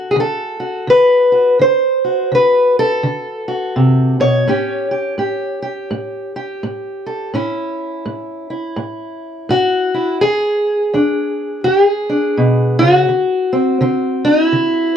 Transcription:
Already playing: D3 F#4 A4
0.11 G#4
0.16 D3
0.20 A4
0.60 F#4
0.87 D3 B4
1.32 F#4
1.59 D3 C5
2.05 F#4
2.32 D3 B4
2.79 A4
3.03 D3
3.48 F#4
3.76 C3
4.20 B2 C#5
4.47 A2 C#4 G4
4.91 G4
5.18 A2 G4
5.62 G4
5.91 A2
6.36 G4
6.63 A2
7.06 A4
7.34 A2 C#4 E4
8.05 A2
8.50 E4
8.76 A2
9.49 A2 F#4
9.94 E4
10.21 E2 G#4
10.93 E2 D4
11.64 E2 G4
11.84 G#4
12.09 D4
12.37 B2
12.79 C#3 F#4
13.09 D3
13.53 C4
13.81 D3 C4
14.25 D#4
14.45 E4
14.52 D3

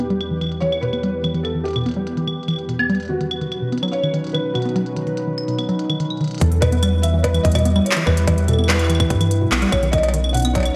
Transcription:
Already playing: E2 E3 B3 G4 B4
0.10 G3, closed hi-hat
0.21 closed hi-hat, claves
0.31 E3
0.41 E3, closed hi-hat, claves
0.44 claves
0.47 claves
0.49 closed hi-hat, claves
0.60 E3 C#5, closed hi-hat
0.72 closed hi-hat, claves
0.81 B2 B4, closed hi-hat
0.93 B3, closed hi-hat, claves
1.03 G3, closed hi-hat
1.24 E3, closed hi-hat, claves
1.34 E3, closed hi-hat
1.43 A4, closed hi-hat, claves
1.55 E3
1.64 G4, closed hi-hat
1.68 closed hi-hat
1.71 closed hi-hat
1.73 B2, closed hi-hat
1.76 closed hi-hat, claves
1.81 closed hi-hat
1.84 closed hi-hat
1.86 B3, closed hi-hat
1.89 closed hi-hat
1.91 closed hi-hat
1.94 G3, closed hi-hat
2.07 closed hi-hat
2.17 E3, closed hi-hat
2.27 E3, claves
2.43 closed hi-hat
2.48 E3, closed hi-hat, claves
2.51 claves
2.53 claves
2.56 closed hi-hat, claves
2.69 B2, closed hi-hat
2.79 B3, claves
2.90 G3, closed hi-hat
2.95 closed hi-hat
3.00 closed hi-hat
3.03 closed hi-hat
3.05 closed hi-hat
3.08 B2 D#3 F#3 C#4 D#4 F#4 B4, closed hi-hat
3.21 D#3, closed hi-hat
3.31 closed hi-hat, claves
3.41 D#3, closed hi-hat
3.52 closed hi-hat, claves
3.62 B2
3.72 B3, closed hi-hat
3.78 closed hi-hat
3.83 F#3, closed hi-hat, claves
3.88 C#5, closed hi-hat
3.93 closed hi-hat
4.03 D#3, closed hi-hat, claves
4.14 D#3, closed hi-hat
4.24 closed hi-hat
4.27 closed hi-hat
4.29 closed hi-hat
4.32 D#3 B4, closed hi-hat
4.34 closed hi-hat, claves
4.54 B2 F#4, closed hi-hat, claves
4.62 closed hi-hat
4.65 B3, closed hi-hat
4.69 closed hi-hat
4.76 F#3, closed hi-hat
4.86 closed hi-hat
4.96 D#3, closed hi-hat
5.07 D#3, closed hi-hat
5.17 closed hi-hat
5.27 D#3
5.38 closed hi-hat, claves
5.48 B2, closed hi-hat
5.59 B3, closed hi-hat, claves
5.69 F#3, closed hi-hat
5.79 closed hi-hat
5.90 D#3, closed hi-hat, claves
6.00 D#3, closed hi-hat
6.10 closed hi-hat, claves
6.17 closed hi-hat
6.21 D#3, closed hi-hat
6.24 closed hi-hat
6.28 closed hi-hat
6.31 closed hi-hat
6.34 closed hi-hat
6.38 E2 G3 E4 A4, closed hi-hat
6.41 E3 B3, kick, closed hi-hat
6.52 closed hi-hat
6.61 B2 B4, kick, closed hi-hat, cowbell, claves
6.72 B3, closed hi-hat
6.83 G3, closed hi-hat, claves
7.02 E3 E5, closed hi-hat, claves
7.14 E3 C#5
7.23 B4, kick, closed hi-hat, cowbell
7.34 E3, closed hi-hat, claves
7.43 E2 D#5, kick, closed hi-hat
7.52 B2, closed hi-hat
7.55 closed hi-hat, cowbell, claves
7.59 closed hi-hat
7.65 B3, closed hi-hat
7.76 G3, claves
7.85 C#5, closed hi-hat
7.91 clap
7.96 E3, closed hi-hat
8.06 E2 E3 B4, kick, claves
8.17 closed hi-hat
8.28 E3, kick, closed hi-hat, cowbell
8.38 closed hi-hat
8.47 B2 A4, closed hi-hat, claves
8.53 claves
8.59 B3, claves
8.64 B4, claves
8.69 G3, clap
8.79 closed hi-hat, claves
8.84 claves
8.90 E3, closed hi-hat, claves
8.95 claves
9.00 E3, kick, closed hi-hat, claves
9.10 G2, kick, closed hi-hat
9.21 E3, closed hi-hat, claves
9.31 closed hi-hat
9.41 B2
9.52 B1 B3, clap, claves
9.62 G3, closed hi-hat
9.71 B1 D#3 C#4 C#5, kick, closed hi-hat, claves
9.83 D#3, closed hi-hat
9.92 D#3 D#5, kick, closed hi-hat, cowbell, claves
9.98 cowbell
10.03 closed hi-hat, cowbell
10.09 cowbell
10.14 D#3, closed hi-hat
10.24 claves
10.29 F#5, claves
10.34 B2, closed hi-hat, claves
10.37 closed hi-hat
10.40 closed hi-hat, claves
10.42 B3, closed hi-hat
10.45 closed hi-hat, claves
10.54 F#3 C#5, kick, closed hi-hat, cowbell
10.58 cowbell
10.60 cowbell
10.63 closed hi-hat, cowbell, claves

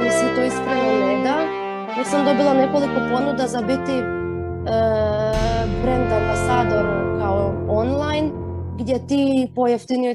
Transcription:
Already playing: C2 C3
0.00 E4 E5
0.50 C4 C5
0.66 C4 C5
1.34 G3 G4
1.88 A3 A4
2.05 D#2 G3 G4
2.79 A#3 A#4
3.39 G3 G4
3.60 F2 F3 F4
3.70 F2
3.81 F2
3.90 F2
4.00 F2
4.10 F2
4.20 F2
4.30 F2
4.40 F2
4.50 F2
4.60 F2
4.70 F2
4.80 F2
4.90 F2
5.00 F2
5.10 F2
5.19 F2
5.32 F2 F3 A3 F4, concert bass drum, crash
5.40 F2
5.47 F2
5.54 F2
5.60 F2
5.67 F2
5.73 F2
5.81 F2
5.88 F2
5.95 F2
6.01 F2
6.08 F2
6.15 F2
6.22 F2
6.29 F2
6.36 F2
6.43 F2
6.51 F2
6.57 F2
6.64 F2
6.70 F2
6.77 F2
6.83 F2
6.90 F2
6.96 F2
7.03 F2
7.10 F2
7.18 F2
7.25 F2
7.32 F2
7.39 F2
7.46 F2
7.52 F2
7.59 F2
7.66 F2
7.73 F2
7.80 F2
7.86 F2
7.93 F2
8.01 F2
8.08 F2
8.14 F2
8.20 F2
8.27 F2
8.34 F2
8.41 F2
8.47 F2
8.54 F2

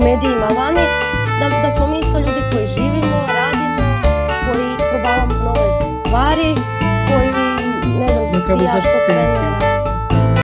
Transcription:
0.00 D2 D4, high bongo, high conga, maracas
0.24 G4 A4, high conga, claves, maracas
0.38 D2
0.50 A4, high bongo, high conga, maracas
0.75 D2 D4 B4, high bongo, high conga, maracas
1.01 high bongo, high conga, claves, maracas
1.13 A1
1.25 A4, high bongo, high conga, maracas
1.51 D4, low bongo, high conga, maracas
1.76 D2 A4, low bongo, maracas
2.01 A1, high bongo, high conga, claves, maracas
2.26 C4, high bongo, high conga, maracas
2.39 A1
2.51 high bongo, high conga, maracas
2.77 A1 E4, high bongo, high conga, low conga, claves, maracas
3.02 C4, high bongo, high conga, low conga, maracas
3.15 E2
3.28 A4 B4, high conga, maracas
3.53 A4, high bongo, low bongo, high conga, claves, maracas
3.78 A1 F4 G4, high bongo, high conga, maracas
4.03 D2 D4 F4, high bongo, high conga, maracas
4.28 F#4 A4, high conga, claves, maracas
4.42 D2
4.54 G4, high bongo, high conga, maracas
4.79 D2 D4 A4, high bongo, high conga, maracas
5.04 B4, high bongo, high conga, claves, maracas
5.17 A1
5.30 A4, high bongo, high conga, maracas
5.55 D4, high bongo, low bongo, high conga, maracas
5.80 B1 A4, high bongo, maracas
6.05 A1, high bongo, high conga, claves, maracas
6.31 C4, high bongo, high conga, maracas
6.43 A1
6.56 A4, high bongo, high conga, maracas
6.81 A1 E4, high bongo, high conga, low conga, claves, maracas
7.07 C4, high bongo, high conga, low conga, maracas
7.19 E2
7.32 G4 A4, high conga, maracas
7.58 A4, high bongo, low bongo, high conga, claves, maracas
7.82 A1 F4, high bongo, high conga, maracas
8.07 D2 D4, high bongo, high conga, maracas
8.33 A4, high conga, claves, maracas
8.46 D2
8.59 A4, high bongo, high conga, maracas
8.84 D2 D4, high bongo, high conga, maracas
9.10 high bongo, high conga, claves, maracas
9.22 A1
9.35 G4 A4, high bongo, high conga, maracas
9.60 G1 D4 A4, high bongo, low bongo, high conga, maracas
9.85 A1 A4, high bongo, maracas
10.10 A1 E3 A3 C4 E4, high bongo, high conga, claves, maracas
10.36 C4 B4, high bongo, high conga, maracas

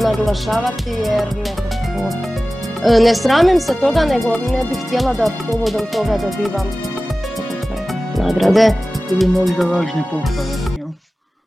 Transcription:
Already playing: B1 D3 F#3 B3 C#4 F#4 B4 C#5
0.00 high conga, shaker
0.14 cross-stick, shaker
0.26 kick, shaker
0.40 shaker
0.53 high conga, shaker
0.66 shaker
0.79 F#2, kick, snare, low conga, shaker
0.93 shaker
1.04 A#1, high conga, shaker
1.19 cross-stick, shaker
1.31 G#1, kick, high conga, low conga, shaker
1.45 snare, shaker
1.57 F#1 D5, cross-stick, high conga, shaker
1.71 F#5, snare, shaker
1.81 F#2 C#3 F#3 G#3 A#3 G#4 F5, kick, shaker
1.86 A#3 F4
1.98 high conga, shaker
2.10 high conga, shaker
2.23 D#5, cross-stick, shaker
2.36 C#5, kick, shaker
2.51 shaker
2.63 high conga, shaker
2.76 cross-stick, shaker
2.89 C#5, kick, low conga, shaker
3.03 shaker
3.15 high conga, shaker
3.29 C#5, shaker
3.42 kick, high conga, low conga, shaker
3.56 shaker
3.68 A#4, cross-stick, high conga, shaker
3.92 D#3 F#3 A#3 C#4, kick, shaker
3.96 C#4 F4
4.08 high conga, shaker
4.21 high conga, shaker
4.34 cross-stick, shaker
4.47 kick, shaker
4.61 shaker
4.74 high conga, shaker
4.87 shaker
5.00 kick, snare, low conga, shaker
5.14 shaker
5.26 high conga, shaker
5.40 cross-stick, shaker
5.52 kick, high conga, low conga, shaker
5.66 snare, shaker
5.78 D#5, cross-stick, high conga, shaker
5.92 F5, snare
6.02 C#3 D#3 G#3 B3 F4 D#5, kick, shaker
6.07 C#4 E4
6.15 F4
6.19 high conga, shaker
6.31 high conga, shaker
6.45 cross-stick, shaker
6.58 kick, shaker
6.72 shaker
6.84 high conga, shaker
6.97 cross-stick, shaker
7.10 D#5, kick, low conga, shaker
7.24 C#5, shaker
7.36 high conga, shaker
7.50 shaker
7.63 C#5, kick, high conga, low conga, shaker
7.76 D#5, shaker
7.87 C#3 D3 F#3 B3 C#5 F#5, cross-stick, high conga, shaker
7.91 D3 C#4 F#4
8.16 kick, shaker
8.29 high conga, shaker
8.42 high conga, shaker
8.56 cross-stick, shaker
8.68 kick, shaker
8.82 shaker
8.95 high conga, low conga, shaker
9.09 shaker
9.21 kick, snare, low conga, shaker
9.35 shaker
9.47 A#5, high conga, shaker
9.61 cross-stick, shaker
9.74 G#5
9.87 F#5
10.23 F#1 C#3 F#3 G#3 F4 A#4, kick, crash, shaker
10.28 A#3 F4
10.40 shaker
10.53 open hi-hat, shaker
10.66 F#1, cross-stick, shaker

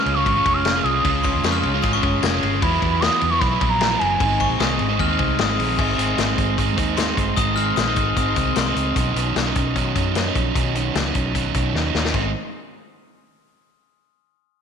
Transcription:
Already playing: C#3 G#3 C#4 F4 F6
0.06 C#2 C#4, ride
0.14 C#3 G#3 C#4 F4 C#6
0.24 G#1 G#3 C#6, kick, ride
0.36 G#3 C#4 F4
0.45 F1 C#4, kick, ride
0.53 F6
0.65 G#3, snare, ride
0.76 C#3 G#3 C#4 F4
0.83 C2 F4 D#6, ride
1.04 C#2 C#3 G#3 C#4 F4, kick, ride
1.24 C#4 C6, kick, ride
1.34 D#2
1.44 F2 C#3 G#3 C#4 F4 C#6, snare, ride
1.52 F6
1.63 C#2 C#4, ride
1.74 C#3 G#3 C#4 F4
1.82 G#1 G#3 D#6, kick, snare, ride
1.93 G#3 C#4 F4 C#6
2.03 G1 C#4, kick, ride
2.23 F1 G#3 G#6, snare, ride
2.34 C#3 G#3 C#4 F4
2.42 G1 F4, ride
2.61 E2 E3 F#3 B3 E4 B5, kick, ride
2.81 E2 B3, kick, ride
2.91 B5
3.00 E3 F#3 B3 E4 D#6, snare, ride
3.21 E2 B3, ride
3.30 E3 F#3 B3 E4 C#6
3.39 B1 F#3 B5, kick, snare, ride
3.51 F#3 B3 E4
3.61 A#1 B3, kick, ride
3.70 A#5
3.81 F#3, snare, ride
3.91 E3 F#3 B3 E4
3.99 F#1 E4 G#5, ride
4.20 G#1 G#2 D#3 G#3 C4 D#4, kick, ride
4.40 C4 C#6, kick, ride
4.50 A#1
4.59 C2 D#3 G#3 C4 D#4 D#6, snare, ride
4.79 G#1 C4, ride
4.89 G#2 D#3 G#3 C4 D#4
4.99 D#2 G#3 F6, kick, ride
5.08 G#3 C4 D#4
5.19 C2 C4, kick, ride
5.39 G#1 G#3 D#6, snare, ride
5.49 G#2 D#3 G#3 C4 D#4
5.59 A#1 D#4, open hi-hat, ride
5.78 G#1 G#2 D#3 G#3 C4 D#4 G#5, kick, crash
5.97 G#1 G#2 D#3 G#3 C4 D#4, closed hi-hat
6.18 G#1 G#3, snare, closed hi-hat
6.27 G#3 C4 D#4
6.38 G#1 C4, kick, closed hi-hat
6.58 G#2 D#3 G#3 C4 D#4, kick, closed hi-hat
6.77 D#2 G#2 D#3 G#3 C4 D#4, kick, closed hi-hat
6.97 D#4 C6, snare, closed hi-hat
7.07 G#3 C4 D#4
7.17 G1 C4, kick, closed hi-hat
7.36 G#1 G#2 D#3 G#3 C4 D#4 D#6, kick, closed hi-hat
7.56 G#2 D#3 G#3 C4 D#4 F6, closed hi-hat
7.76 A#1 G#3 D#6, snare, closed hi-hat
7.86 G#3 C4 D#4
7.96 G#1 C4, kick, closed hi-hat
8.17 G#1 G#2 D#3 G#3 C4 D#4 D#6, kick, closed hi-hat
8.36 C2 G#2 D#3 G#3 C4 D#4, kick, closed hi-hat
8.56 C2 D#4 C6, snare, closed hi-hat
8.66 G#3 C4 D#4
8.76 C#2 C4, closed hi-hat
8.96 B1 B2 D#3 F#3 C#4 D#4, kick, closed hi-hat
9.16 B1 B2 D#3 F#3 B3 C#4 D#4, closed hi-hat
9.26 C#4
9.35 B1 F#3, snare, closed hi-hat
9.45 F#3 C#4 D#4
9.55 B1 C#4, kick, closed hi-hat
9.76 B2 D#3 F#3 C#4 D#4, kick, closed hi-hat
9.96 F#2 B2 D#3 F#3 C#4 D#4, kick, closed hi-hat
10.15 D#4, snare, closed hi-hat
10.26 F#3 C#4 D#4
10.35 A#1 C#4, kick, closed hi-hat
10.55 B1 B2 D#3 F#3 C#4 D#4, kick, closed hi-hat
10.75 B2 D#3 F#3 C#4 D#4, closed hi-hat
10.95 C#2 F#3, snare, closed hi-hat
11.05 F#3 C#4 D#4
11.15 B1 C#4, kick, closed hi-hat
11.34 B2 D#3 F#3 C#4 D#4, kick, closed hi-hat
11.54 B1 B2 D#3 F#3 C#4 D#4, kick, closed hi-hat
11.74 D#2 D#4, snare
11.84 F#3 C#4 D#4
11.95 D#2 C#4, snare
12.05 snare
12.13 G#1 G#2 D#3 G#3 C4 D#4, kick, crash

